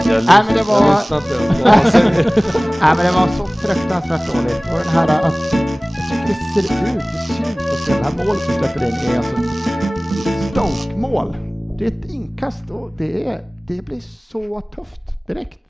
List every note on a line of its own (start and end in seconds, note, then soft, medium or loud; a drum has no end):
0.05 0.17 A1 medium
0.05 0.15 C#4 medium
0.05 0.15 E4 medium
0.05 0.15 A4 medium
0.05 0.15 C#5 medium
0.05 0.16 E5 medium
0.05 0.16 A5 medium
0.05 high conga loud
0.05 long guiro medium
0.49 0.61 A1 medium
0.49 0.59 C#4 medium
0.49 0.59 E4 medium
0.49 0.59 A4 medium
0.49 0.60 C#5 medium
0.49 0.60 E5 medium
0.49 0.60 A5 loud
0.49 high conga medium
0.49 long guiro loud
0.79 0.91 A1 medium
0.79 0.89 C#4 medium
0.79 0.89 E4 loud
0.79 0.90 A4 medium
0.79 0.90 C#5 medium
0.79 0.90 E5 medium
0.79 0.90 A5 medium
0.79 high conga medium
0.79 long guiro loud
1.09 1.22 A1 loud
1.09 1.25 B4 medium
1.09 long guiro medium
1.24 1.60 E2 medium
1.24 1.55 C#5 medium
1.39 1.60 C#4 medium
1.39 1.60 E4 medium
1.39 1.60 A4 medium
1.39 high conga medium
1.39 short guiro medium
1.54 1.68 E5 medium
1.54 high conga medium
1.54 short guiro medium
1.69 1.93 E2 medium
1.69 1.84 F#5 medium
1.69 long guiro medium
1.82 1.96 E5 medium
1.98 2.22 C#2 medium
1.98 2.20 C#4 medium
1.98 2.20 E4 medium
1.98 2.20 A4 medium
1.98 2.13 E5 medium
1.98 high conga medium
1.98 short guiro medium
2.13 2.27 C#5 medium
2.13 short guiro medium
2.27 2.40 A1 loud
2.27 2.35 C#5 medium
2.27 long guiro medium
2.43 2.78 E2 medium
2.43 3.28 A4 medium
2.56 2.78 C#4 medium
2.56 2.78 E4 medium
2.56 2.78 A4 medium
2.56 high conga medium
2.56 short guiro medium
2.72 short guiro medium
2.87 3.11 E2 loud
2.87 long guiro medium
3.16 3.40 C#2 loud
3.16 3.37 C#4 medium
3.16 3.37 E4 medium
3.16 3.37 A4 loud
3.16 high conga medium
3.16 low conga medium
3.16 short guiro medium
3.31 short guiro medium
3.45 3.58 A1 loud
3.45 3.52 B4 medium
3.45 long guiro medium
3.57 3.96 E2 medium
3.57 3.90 C#5 medium
3.75 3.96 C#4 medium
3.75 3.96 E4 medium
3.75 3.96 A4 medium
3.75 high conga medium
3.75 short guiro medium
3.88 3.95 E5 medium
3.88 short guiro medium
4.02 4.28 E2 medium
4.02 4.17 F#5 loud
4.02 long guiro medium
4.19 4.35 E5 loud
4.33 4.58 C#2 medium
4.33 4.55 C#4 medium
4.33 4.55 E4 medium
4.33 4.56 A4 medium
4.33 4.40 B4 medium
4.33 high conga medium
4.33 short guiro medium
4.48 4.62 C#5 medium
4.48 short guiro medium
4.62 4.76 A1 loud
4.62 4.77 E5 loud
4.62 long guiro medium
4.75 5.14 E2 medium
4.75 5.62 C#5 loud
4.93 5.14 C#4 medium
4.93 5.14 E4 medium
4.93 5.14 A4 medium
4.93 high conga medium
4.93 short guiro medium
5.08 high conga medium
5.08 low conga medium
5.08 short guiro medium
5.23 5.47 E2 loud
5.23 long guiro medium
5.52 5.76 C#2 medium
5.52 5.73 C#4 medium
5.52 5.73 E4 medium
5.52 5.73 A4 loud
5.52 high conga medium
5.52 low conga medium
5.52 short guiro medium
5.67 short guiro medium
5.80 5.94 A1 medium
5.80 5.88 E5 loud
5.80 long guiro medium
5.94 6.33 E2 medium
5.94 6.23 G#5 loud
6.10 6.32 C#4 medium
6.10 6.32 E4 medium
6.10 6.32 A4 medium
6.10 high conga medium
6.10 short guiro medium
6.23 6.51 A5 loud
6.23 high conga medium
6.23 short guiro medium
6.41 6.65 E2 loud
6.41 long guiro medium
6.53 6.60 A5 loud
6.68 6.94 C#2 medium
6.68 6.91 C#4 medium
6.68 6.91 E4 medium
6.68 6.91 A4 medium
6.68 6.81 F#5 loud
6.68 high conga medium
6.68 short guiro medium
6.82 6.90 F#5 loud
6.82 short guiro medium
6.97 7.12 A1 loud
6.97 7.26 E5 loud
6.97 long guiro medium
7.15 7.51 E2 medium
7.29 7.50 C#4 medium
7.29 7.50 E4 medium
7.29 7.50 A4 medium
7.29 high conga medium
7.29 short guiro medium
7.42 7.49 D5 medium
7.42 short guiro medium
7.56 7.83 E2 medium
7.56 7.99 C#5 loud
7.56 long guiro medium
7.88 8.13 C#2 medium
7.88 8.10 C#4 medium
7.88 8.10 E4 medium
7.88 8.10 A4 medium
7.88 high conga medium
7.88 low conga medium
7.88 short guiro medium
8.04 short guiro medium
8.17 8.31 A1 loud
8.17 8.32 B4 medium
8.17 long guiro medium
8.32 8.69 E2 medium
8.32 8.63 C#5 medium
8.48 8.69 C#4 medium
8.48 8.69 E4 medium
8.48 8.69 A4 medium
8.48 high conga medium
8.48 short guiro medium
8.63 8.79 E5 medium
8.63 short guiro medium
8.78 9.02 E2 loud
8.78 8.91 F#5 loud
8.78 long guiro medium
8.92 9.06 F#5 loud
9.07 9.32 C#2 medium
9.07 9.28 C#4 medium
9.07 9.28 E4 medium
9.07 9.28 A4 medium
9.07 9.15 E5 medium
9.07 high conga medium
9.07 short guiro medium
9.22 10.22 A4 medium
9.22 short guiro medium
9.36 9.49 A1 loud
9.36 high conga loud
9.36 long guiro medium
9.52 9.87 E2 medium
9.52 high conga medium
9.66 9.87 C#4 medium
9.66 9.87 E4 medium
9.66 9.88 A4 medium
9.66 high conga medium
9.66 short guiro medium
9.80 low conga loud
9.80 short guiro medium
9.96 10.20 E2 loud
9.96 long guiro medium
10.11 low conga medium
10.25 10.50 C#2 medium
10.25 10.46 C#4 medium
10.25 10.47 E4 medium
10.25 10.47 A4 loud
10.25 low conga medium
10.25 short guiro medium
10.41 low conga medium
10.41 short guiro medium
10.53 14.13 A1 loud
10.53 14.11 C#4 medium
10.53 14.13 E4 medium
10.53 low conga loud
10.53 long guiro loud
10.57 14.15 A4 medium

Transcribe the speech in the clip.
Jag, Nej, men det var, jag lyssnar inte ens vad han säger. Nej, men det var så fruktansvärt dåligt. Och den här att, jag tycker det ser ut, det syns på spelet. Det här målet vi släpper in är alltså ett, ett Stoke-mål. Det är ett inkast och det, är, det blir så tufft direkt.